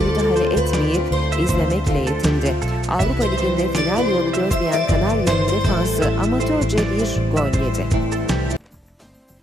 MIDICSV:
0, 0, Header, 1, 6, 480
1, 0, Start_track
1, 0, Key_signature, 0, "major"
1, 0, Tempo, 755668
1, 1906, Time_signature, 4, 2, 24, 8
1, 5441, End_track
2, 0, Start_track
2, 0, Title_t, "Clean electric guitar"
2, 0, Program_c, 0, 27
2, 0, Note_on_c, 0, 74, 89
2, 213, Note_off_c, 0, 74, 0
2, 227, Note_on_c, 0, 72, 72
2, 454, Note_off_c, 0, 72, 0
2, 468, Note_on_c, 0, 74, 63
2, 593, Note_off_c, 0, 74, 0
2, 839, Note_on_c, 0, 76, 65
2, 941, Note_off_c, 0, 76, 0
2, 948, Note_on_c, 0, 72, 73
2, 1072, Note_off_c, 0, 72, 0
2, 1315, Note_on_c, 0, 69, 73
2, 1425, Note_off_c, 0, 69, 0
2, 1425, Note_on_c, 0, 67, 77
2, 1551, Note_off_c, 0, 67, 0
2, 1663, Note_on_c, 0, 69, 72
2, 1789, Note_off_c, 0, 69, 0
2, 1901, Note_on_c, 0, 76, 94
2, 2131, Note_off_c, 0, 76, 0
2, 2144, Note_on_c, 0, 72, 72
2, 2372, Note_off_c, 0, 72, 0
2, 2381, Note_on_c, 0, 74, 65
2, 2509, Note_off_c, 0, 74, 0
2, 2753, Note_on_c, 0, 76, 74
2, 2858, Note_off_c, 0, 76, 0
2, 2863, Note_on_c, 0, 72, 77
2, 3103, Note_off_c, 0, 72, 0
2, 3103, Note_on_c, 0, 74, 74
2, 3229, Note_off_c, 0, 74, 0
2, 3347, Note_on_c, 0, 72, 68
2, 3472, Note_off_c, 0, 72, 0
2, 3585, Note_on_c, 0, 72, 73
2, 3711, Note_off_c, 0, 72, 0
2, 3824, Note_on_c, 0, 76, 104
2, 4053, Note_off_c, 0, 76, 0
2, 4065, Note_on_c, 0, 72, 70
2, 4294, Note_off_c, 0, 72, 0
2, 4306, Note_on_c, 0, 74, 73
2, 4432, Note_off_c, 0, 74, 0
2, 4682, Note_on_c, 0, 76, 76
2, 4783, Note_off_c, 0, 76, 0
2, 4790, Note_on_c, 0, 72, 73
2, 4914, Note_off_c, 0, 72, 0
2, 5158, Note_on_c, 0, 69, 74
2, 5261, Note_off_c, 0, 69, 0
2, 5268, Note_on_c, 0, 67, 86
2, 5394, Note_off_c, 0, 67, 0
2, 5441, End_track
3, 0, Start_track
3, 0, Title_t, "Steel-string acoustic guitar"
3, 0, Program_c, 1, 25
3, 0, Note_on_c, 1, 69, 88
3, 360, Note_off_c, 1, 69, 0
3, 363, Note_on_c, 1, 71, 87
3, 710, Note_off_c, 1, 71, 0
3, 712, Note_on_c, 1, 72, 83
3, 1643, Note_off_c, 1, 72, 0
3, 1915, Note_on_c, 1, 71, 84
3, 2042, Note_off_c, 1, 71, 0
3, 2045, Note_on_c, 1, 72, 88
3, 2390, Note_off_c, 1, 72, 0
3, 2392, Note_on_c, 1, 74, 89
3, 2524, Note_off_c, 1, 74, 0
3, 2527, Note_on_c, 1, 72, 73
3, 2866, Note_off_c, 1, 72, 0
3, 2869, Note_on_c, 1, 76, 89
3, 2990, Note_off_c, 1, 76, 0
3, 3006, Note_on_c, 1, 74, 91
3, 3345, Note_off_c, 1, 74, 0
3, 3348, Note_on_c, 1, 72, 85
3, 3473, Note_off_c, 1, 72, 0
3, 3481, Note_on_c, 1, 72, 76
3, 3591, Note_off_c, 1, 72, 0
3, 3591, Note_on_c, 1, 69, 73
3, 4309, Note_off_c, 1, 69, 0
3, 5441, End_track
4, 0, Start_track
4, 0, Title_t, "Nylon-string guitar"
4, 0, Program_c, 2, 24
4, 0, Note_on_c, 2, 50, 49
4, 0, Note_on_c, 2, 57, 60
4, 0, Note_on_c, 2, 60, 65
4, 0, Note_on_c, 2, 65, 62
4, 223, Note_off_c, 2, 50, 0
4, 228, Note_off_c, 2, 57, 0
4, 230, Note_on_c, 2, 50, 68
4, 231, Note_off_c, 2, 60, 0
4, 233, Note_off_c, 2, 65, 0
4, 236, Note_on_c, 2, 57, 67
4, 239, Note_on_c, 2, 60, 80
4, 246, Note_on_c, 2, 65, 74
4, 592, Note_off_c, 2, 65, 0
4, 598, Note_off_c, 2, 60, 0
4, 600, Note_off_c, 2, 50, 0
4, 600, Note_on_c, 2, 65, 62
4, 603, Note_off_c, 2, 57, 0
4, 606, Note_on_c, 2, 60, 57
4, 610, Note_on_c, 2, 57, 60
4, 612, Note_on_c, 2, 50, 55
4, 937, Note_off_c, 2, 50, 0
4, 945, Note_on_c, 2, 50, 53
4, 947, Note_off_c, 2, 57, 0
4, 947, Note_off_c, 2, 65, 0
4, 950, Note_off_c, 2, 60, 0
4, 954, Note_on_c, 2, 57, 54
4, 956, Note_on_c, 2, 60, 52
4, 964, Note_on_c, 2, 65, 54
4, 1172, Note_off_c, 2, 50, 0
4, 1179, Note_off_c, 2, 57, 0
4, 1180, Note_on_c, 2, 50, 62
4, 1184, Note_off_c, 2, 60, 0
4, 1187, Note_off_c, 2, 65, 0
4, 1187, Note_on_c, 2, 57, 65
4, 1191, Note_on_c, 2, 60, 63
4, 1195, Note_on_c, 2, 65, 78
4, 1547, Note_off_c, 2, 65, 0
4, 1554, Note_on_c, 2, 65, 56
4, 1555, Note_off_c, 2, 50, 0
4, 1556, Note_off_c, 2, 60, 0
4, 1558, Note_off_c, 2, 57, 0
4, 1563, Note_on_c, 2, 60, 51
4, 1572, Note_on_c, 2, 57, 43
4, 1904, Note_off_c, 2, 65, 0
4, 1904, Note_on_c, 2, 52, 50
4, 1908, Note_off_c, 2, 57, 0
4, 1908, Note_off_c, 2, 60, 0
4, 1910, Note_on_c, 2, 55, 53
4, 1916, Note_on_c, 2, 59, 50
4, 1923, Note_on_c, 2, 64, 57
4, 2135, Note_off_c, 2, 52, 0
4, 2138, Note_off_c, 2, 55, 0
4, 2141, Note_on_c, 2, 48, 68
4, 2143, Note_on_c, 2, 52, 76
4, 2146, Note_off_c, 2, 64, 0
4, 2146, Note_on_c, 2, 55, 84
4, 2151, Note_off_c, 2, 59, 0
4, 2154, Note_on_c, 2, 64, 71
4, 2511, Note_off_c, 2, 64, 0
4, 2515, Note_off_c, 2, 48, 0
4, 2516, Note_off_c, 2, 52, 0
4, 2518, Note_off_c, 2, 55, 0
4, 2518, Note_on_c, 2, 64, 64
4, 2525, Note_on_c, 2, 55, 60
4, 2526, Note_on_c, 2, 52, 54
4, 2532, Note_on_c, 2, 48, 49
4, 2856, Note_off_c, 2, 52, 0
4, 2863, Note_off_c, 2, 55, 0
4, 2864, Note_on_c, 2, 52, 55
4, 2866, Note_off_c, 2, 64, 0
4, 2870, Note_on_c, 2, 55, 55
4, 2873, Note_off_c, 2, 48, 0
4, 2881, Note_on_c, 2, 64, 53
4, 3098, Note_off_c, 2, 52, 0
4, 3100, Note_off_c, 2, 55, 0
4, 3104, Note_on_c, 2, 48, 61
4, 3106, Note_on_c, 2, 52, 62
4, 3107, Note_on_c, 2, 55, 68
4, 3108, Note_off_c, 2, 64, 0
4, 3113, Note_on_c, 2, 59, 70
4, 3115, Note_on_c, 2, 64, 66
4, 3467, Note_off_c, 2, 64, 0
4, 3475, Note_on_c, 2, 64, 47
4, 3477, Note_off_c, 2, 48, 0
4, 3477, Note_off_c, 2, 59, 0
4, 3478, Note_off_c, 2, 52, 0
4, 3479, Note_off_c, 2, 55, 0
4, 3485, Note_on_c, 2, 59, 53
4, 3494, Note_on_c, 2, 55, 39
4, 3584, Note_off_c, 2, 64, 0
4, 3587, Note_off_c, 2, 55, 0
4, 3588, Note_on_c, 2, 45, 67
4, 3590, Note_off_c, 2, 59, 0
4, 3592, Note_on_c, 2, 52, 80
4, 3594, Note_on_c, 2, 55, 73
4, 3600, Note_on_c, 2, 60, 70
4, 3601, Note_on_c, 2, 64, 81
4, 4054, Note_off_c, 2, 45, 0
4, 4062, Note_off_c, 2, 52, 0
4, 4062, Note_on_c, 2, 45, 63
4, 4064, Note_off_c, 2, 60, 0
4, 4065, Note_on_c, 2, 52, 69
4, 4067, Note_off_c, 2, 55, 0
4, 4069, Note_on_c, 2, 55, 83
4, 4072, Note_off_c, 2, 64, 0
4, 4072, Note_on_c, 2, 60, 75
4, 4074, Note_on_c, 2, 64, 81
4, 4432, Note_off_c, 2, 64, 0
4, 4436, Note_off_c, 2, 45, 0
4, 4438, Note_off_c, 2, 52, 0
4, 4438, Note_off_c, 2, 60, 0
4, 4440, Note_off_c, 2, 55, 0
4, 4440, Note_on_c, 2, 64, 76
4, 4446, Note_on_c, 2, 60, 62
4, 4449, Note_on_c, 2, 55, 64
4, 4450, Note_on_c, 2, 52, 55
4, 4453, Note_on_c, 2, 45, 63
4, 4779, Note_off_c, 2, 52, 0
4, 4787, Note_off_c, 2, 55, 0
4, 4787, Note_off_c, 2, 64, 0
4, 4787, Note_on_c, 2, 52, 66
4, 4791, Note_off_c, 2, 60, 0
4, 4794, Note_off_c, 2, 45, 0
4, 4794, Note_on_c, 2, 55, 66
4, 4801, Note_on_c, 2, 60, 61
4, 4806, Note_on_c, 2, 64, 62
4, 5024, Note_off_c, 2, 52, 0
4, 5026, Note_on_c, 2, 45, 79
4, 5027, Note_off_c, 2, 55, 0
4, 5031, Note_on_c, 2, 52, 73
4, 5032, Note_off_c, 2, 60, 0
4, 5033, Note_off_c, 2, 64, 0
4, 5035, Note_on_c, 2, 55, 75
4, 5039, Note_on_c, 2, 60, 73
4, 5041, Note_on_c, 2, 64, 82
4, 5392, Note_off_c, 2, 64, 0
4, 5399, Note_off_c, 2, 45, 0
4, 5400, Note_on_c, 2, 64, 60
4, 5402, Note_off_c, 2, 52, 0
4, 5403, Note_off_c, 2, 55, 0
4, 5404, Note_off_c, 2, 60, 0
4, 5412, Note_on_c, 2, 60, 50
4, 5418, Note_on_c, 2, 55, 45
4, 5441, Note_off_c, 2, 55, 0
4, 5441, Note_off_c, 2, 60, 0
4, 5441, Note_off_c, 2, 64, 0
4, 5441, End_track
5, 0, Start_track
5, 0, Title_t, "Fingered electric bass"
5, 0, Program_c, 3, 33
5, 0, Note_on_c, 3, 38, 89
5, 333, Note_off_c, 3, 38, 0
5, 356, Note_on_c, 3, 38, 87
5, 679, Note_off_c, 3, 38, 0
5, 704, Note_on_c, 3, 38, 80
5, 926, Note_off_c, 3, 38, 0
5, 948, Note_on_c, 3, 38, 85
5, 1401, Note_off_c, 3, 38, 0
5, 1426, Note_on_c, 3, 38, 79
5, 1646, Note_off_c, 3, 38, 0
5, 1668, Note_on_c, 3, 35, 68
5, 1887, Note_off_c, 3, 35, 0
5, 1908, Note_on_c, 3, 36, 96
5, 3081, Note_off_c, 3, 36, 0
5, 3107, Note_on_c, 3, 31, 88
5, 3327, Note_off_c, 3, 31, 0
5, 3344, Note_on_c, 3, 31, 74
5, 3566, Note_off_c, 3, 31, 0
5, 3587, Note_on_c, 3, 33, 86
5, 3807, Note_off_c, 3, 33, 0
5, 3830, Note_on_c, 3, 33, 104
5, 4175, Note_off_c, 3, 33, 0
5, 4201, Note_on_c, 3, 33, 96
5, 4522, Note_off_c, 3, 33, 0
5, 4549, Note_on_c, 3, 33, 86
5, 4769, Note_off_c, 3, 33, 0
5, 4786, Note_on_c, 3, 33, 79
5, 5242, Note_off_c, 3, 33, 0
5, 5268, Note_on_c, 3, 36, 72
5, 5441, Note_off_c, 3, 36, 0
5, 5441, End_track
6, 0, Start_track
6, 0, Title_t, "Drums"
6, 119, Note_on_c, 9, 82, 46
6, 182, Note_off_c, 9, 82, 0
6, 230, Note_on_c, 9, 82, 41
6, 293, Note_off_c, 9, 82, 0
6, 361, Note_on_c, 9, 82, 47
6, 424, Note_off_c, 9, 82, 0
6, 466, Note_on_c, 9, 38, 80
6, 467, Note_on_c, 9, 82, 60
6, 529, Note_off_c, 9, 38, 0
6, 530, Note_off_c, 9, 82, 0
6, 596, Note_on_c, 9, 82, 45
6, 660, Note_off_c, 9, 82, 0
6, 840, Note_on_c, 9, 82, 51
6, 903, Note_off_c, 9, 82, 0
6, 944, Note_on_c, 9, 82, 78
6, 946, Note_on_c, 9, 36, 89
6, 1008, Note_off_c, 9, 82, 0
6, 1010, Note_off_c, 9, 36, 0
6, 1080, Note_on_c, 9, 82, 41
6, 1144, Note_off_c, 9, 82, 0
6, 1184, Note_on_c, 9, 82, 50
6, 1187, Note_on_c, 9, 36, 93
6, 1247, Note_off_c, 9, 82, 0
6, 1250, Note_off_c, 9, 36, 0
6, 1314, Note_on_c, 9, 82, 47
6, 1378, Note_off_c, 9, 82, 0
6, 1420, Note_on_c, 9, 82, 80
6, 1425, Note_on_c, 9, 38, 82
6, 1484, Note_off_c, 9, 82, 0
6, 1489, Note_off_c, 9, 38, 0
6, 1560, Note_on_c, 9, 82, 58
6, 1624, Note_off_c, 9, 82, 0
6, 1663, Note_on_c, 9, 82, 45
6, 1727, Note_off_c, 9, 82, 0
6, 1800, Note_on_c, 9, 82, 46
6, 1864, Note_off_c, 9, 82, 0
6, 1906, Note_on_c, 9, 36, 89
6, 1906, Note_on_c, 9, 82, 52
6, 1969, Note_off_c, 9, 36, 0
6, 1969, Note_off_c, 9, 82, 0
6, 2036, Note_on_c, 9, 82, 43
6, 2100, Note_off_c, 9, 82, 0
6, 2146, Note_on_c, 9, 82, 38
6, 2210, Note_off_c, 9, 82, 0
6, 2277, Note_on_c, 9, 82, 41
6, 2341, Note_off_c, 9, 82, 0
6, 2380, Note_on_c, 9, 38, 86
6, 2381, Note_on_c, 9, 82, 62
6, 2444, Note_off_c, 9, 38, 0
6, 2444, Note_off_c, 9, 82, 0
6, 2515, Note_on_c, 9, 82, 42
6, 2578, Note_off_c, 9, 82, 0
6, 2757, Note_on_c, 9, 82, 55
6, 2821, Note_off_c, 9, 82, 0
6, 2864, Note_on_c, 9, 82, 67
6, 2865, Note_on_c, 9, 36, 83
6, 2928, Note_off_c, 9, 36, 0
6, 2928, Note_off_c, 9, 82, 0
6, 2998, Note_on_c, 9, 82, 40
6, 3061, Note_off_c, 9, 82, 0
6, 3104, Note_on_c, 9, 82, 56
6, 3107, Note_on_c, 9, 36, 86
6, 3168, Note_off_c, 9, 82, 0
6, 3170, Note_off_c, 9, 36, 0
6, 3235, Note_on_c, 9, 82, 44
6, 3298, Note_off_c, 9, 82, 0
6, 3346, Note_on_c, 9, 82, 74
6, 3350, Note_on_c, 9, 38, 86
6, 3409, Note_off_c, 9, 82, 0
6, 3414, Note_off_c, 9, 38, 0
6, 3482, Note_on_c, 9, 82, 55
6, 3545, Note_off_c, 9, 82, 0
6, 3585, Note_on_c, 9, 82, 44
6, 3586, Note_on_c, 9, 36, 99
6, 3649, Note_off_c, 9, 36, 0
6, 3649, Note_off_c, 9, 82, 0
6, 3716, Note_on_c, 9, 82, 43
6, 3780, Note_off_c, 9, 82, 0
6, 3825, Note_on_c, 9, 82, 58
6, 3888, Note_off_c, 9, 82, 0
6, 3958, Note_on_c, 9, 82, 39
6, 4021, Note_off_c, 9, 82, 0
6, 4068, Note_on_c, 9, 82, 47
6, 4132, Note_off_c, 9, 82, 0
6, 4202, Note_on_c, 9, 82, 50
6, 4266, Note_off_c, 9, 82, 0
6, 4304, Note_on_c, 9, 38, 88
6, 4305, Note_on_c, 9, 82, 59
6, 4368, Note_off_c, 9, 38, 0
6, 4369, Note_off_c, 9, 82, 0
6, 4439, Note_on_c, 9, 82, 41
6, 4502, Note_off_c, 9, 82, 0
6, 4678, Note_on_c, 9, 82, 48
6, 4742, Note_off_c, 9, 82, 0
6, 4784, Note_on_c, 9, 82, 73
6, 4786, Note_on_c, 9, 36, 88
6, 4847, Note_off_c, 9, 82, 0
6, 4850, Note_off_c, 9, 36, 0
6, 4920, Note_on_c, 9, 82, 40
6, 4983, Note_off_c, 9, 82, 0
6, 5023, Note_on_c, 9, 82, 55
6, 5028, Note_on_c, 9, 36, 92
6, 5086, Note_off_c, 9, 82, 0
6, 5092, Note_off_c, 9, 36, 0
6, 5157, Note_on_c, 9, 82, 48
6, 5220, Note_off_c, 9, 82, 0
6, 5263, Note_on_c, 9, 82, 76
6, 5268, Note_on_c, 9, 38, 91
6, 5326, Note_off_c, 9, 82, 0
6, 5331, Note_off_c, 9, 38, 0
6, 5401, Note_on_c, 9, 82, 55
6, 5441, Note_off_c, 9, 82, 0
6, 5441, End_track
0, 0, End_of_file